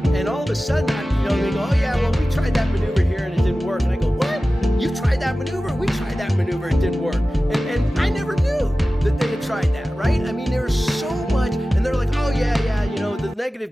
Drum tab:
HH |xxxxxxxxxxxxxxxx|xxxxxxxxxxxxxxxx|xxxxxxxxxxxxxxxx|xxxxxxxxxxxxxxxx|
SD |----o-----o-o---|----o-------o---|----o-----o-o---|----o-------o---|
CG |oo-ooo-ooo-ooo-o|oo-ooo-ooo-ooo-o|oo-ooo-ooo-ooo-o|oo-ooo-ooo-ooo-o|
BD |o-----o-o-o---o-|o-------o-------|o-----o-o-o---o-|o-------o-------|